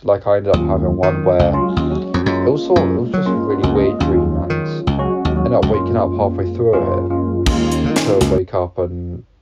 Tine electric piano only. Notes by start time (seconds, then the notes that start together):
0.53 F#3 G#3 C#4 F4
1.53 F#3 G#3 C#4 F4
1.90 F#3 G#3 C#4 F#4
2.27 G#3 A#3 C#4 F4
3.26 G#3 A#3 C#4 F4
3.50 F#5
3.61 G#3 A#3 C#4 F4
3.75 D#5
3.99 F#3 G#3 C#4 F4
4.98 F#3 G#3 C#4 F#4
5.36 F#3 G#3 C#4 F#4
5.73 F#2 G#3 A#3 C#4 F4
6.72 F#2 G#3 A#3 C#4 F4
7.10 F#2 G#3 A#3 C#4 F4
7.46 G#3 A#3 C#4 F4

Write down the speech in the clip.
Like I ended up having one where it was sort of, it was just a really weird dream and ended up waking up halfway through it to wake up and